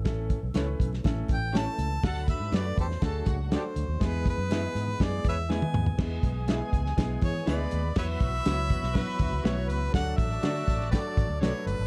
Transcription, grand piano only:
X:1
M:4/4
L:1/8
Q:1/4=122
K:Emix
V:1 name="Grand piano"
[A,CEA] z [A,CEB] z [A,CEA] z [A,CEA] z | [A,DFA] z [A,DFB] z [A,DFG] z [A,DFA] z | [G,B,EG] z [G,B,EG] z [G,B,EG] z [G,B,EB] z | [G,B,EG] z [G,B,EG] z [G,B,EG] z [G,B,EG] z |
[F,B,EFB] z [F,B,EFc] z [F,B,EFB] z [F,B,EFB] z | [F,A,DFA] z [F,A,DFA] z [F,A,DFA] z [F,A,DFB] z |]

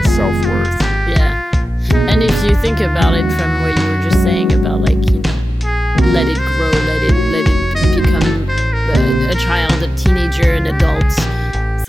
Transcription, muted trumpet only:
X:1
M:4/4
L:1/8
Q:"Swing 16ths" 1/4=81
K:Ebmix
V:1 name="Muted trumpet"
A F G F z E =D F | _G4- G z2 A | B c2 d- (3d e c (3=A c B | c B z G (3F G A G2 |]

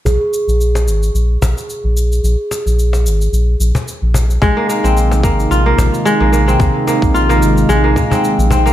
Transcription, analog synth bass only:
X:1
M:4/4
L:1/16
Q:"Swing 16ths" 1/4=110
K:Abmix
V:1 name="Analog synth bass" clef=bass
B,,, z2 B,,,3 A,,,2 B,,,2 B,,, z2 B,,,3 | B,,, z2 B,,,3 A,,,2 B,,,2 B,,, z2 B,,,3 | B,,, z2 B,,,3 A,,,2 B,,,2 B,,, z2 B,,,3 | B,,, z2 B,,,3 A,,,2 B,,,2 B,, z2 B,,,3 |]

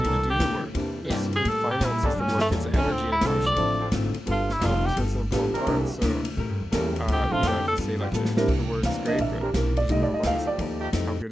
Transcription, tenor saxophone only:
X:1
M:4/4
L:1/8
Q:"Swing" 1/4=171
K:Cmix
V:1 name="Tenor saxophone"
A G2 z4 _A | A G E D ^C A, z C | C E A d3 z2 | F E F G z4 |
z8 | G F G A z4 | z8 | z8 |]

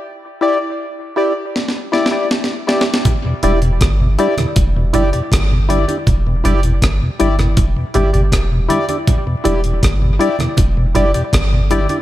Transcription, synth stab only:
X:1
M:4/4
L:1/16
Q:1/4=80
K:Em
V:1 name="Synth stab"
z2 [EGd] z3 [EGd] z3 [EGd] [EGd] z2 [EGd] z | z2 [EGd] z3 [EGd] z3 [EGd] [Gd] z2 [EGd] [Gd] | z2 [EGd] z3 [EGd] z3 [EGd] [Gd] z2 [EGd] [Gd] | z2 [EGd] z3 [EGd] z3 [EGd] [Gd] z2 [EGd] [Gd] |]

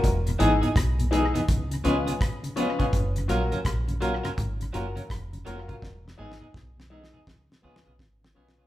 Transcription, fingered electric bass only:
X:1
M:4/4
L:1/16
Q:"Swing 16ths" 1/4=83
K:F#
V:1 name="Fingered electric bass" clef=bass
=E,,,2 G,,, z B,,,3 z C,,2 C,, z4 z | F,,,2 A,,, z A,,,3 z G,,,2 F,,, z E,,,2 E,,, z | =E,,,2 G,,, z B,,,3 z C,, z C,, B,,, G,,,2 B,,,2 |]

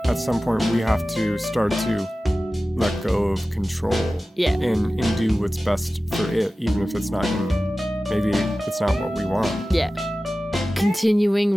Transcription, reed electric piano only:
X:1
M:4/4
L:1/8
Q:"Swing 16ths" 1/4=109
K:Em
V:1 name="Reed electric piano"
[B,CG]8 | [G,DF]8 | [G,DF]8 | [A,D^D]8 |
[B,CG]8 |]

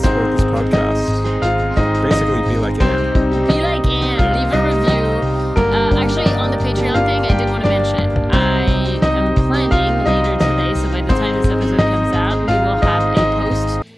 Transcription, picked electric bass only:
X:1
M:4/4
L:1/8
Q:1/4=87
K:Cm
V:1 name="Picked electric bass" clef=bass
A,,, A,,, A,,, A,,, A,,, A,,, A,,, A,,, | C,, C,, C,, C,, C,, C,, C,, C,, | G,,, G,,, G,,, G,,, G,,, G,,, G,,, G,,, | C,, C,, C,, C,, C,, C,, C,, C,, |
A,,, A,,, A,,, A,,, A,,, A,,, A,,, A,,, |]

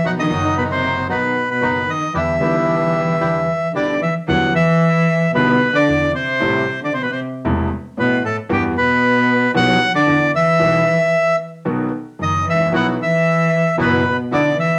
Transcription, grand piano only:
X:1
M:4/4
L:1/16
Q:1/4=114
K:Em
V:1 name="Grand piano" clef=bass
[B,,,B,,^D,F,B,F]2 [F,,,F,,D,F,^DF]6 [B,,,B,,D,F,B,F]2 z2 [F,,,F,,D,F,B,F]2 z2 | [E,,D,E,G,B,E]2 [B,,,B,,D,G,B,E]6 [E,,D,E,G,B,E]2 z2 [B,,,B,,D,G,B,E]2 z2 | [E,,D,E,G,B,E]2 z6 [B,,,B,,D,G,B,E]2 z2 [E,,E,]2 z2 | [A,,,A,,C,G,A,E]2 z6 [E,,,E,,C,G,A,E]2 z2 [A,,,A,,]2 z2 |
[E,,E,G,B,F]2 z6 [B,,,B,,E,G,B,F]2 z2 [E,,E,]2 z2 | [B,,,B,,E,G,B,G]2 z6 [B,,,B,,^D,F,B,F]2 z2 [F,,,F,,]2 z/2 ^G,,,/2 A,,,/2 ^A,,,/2 | [B,,,B,,E,F,B,F]2 z6 [F,,,F,,E,F,B,F]2 z2 [B,,,B,,]2 z2 |]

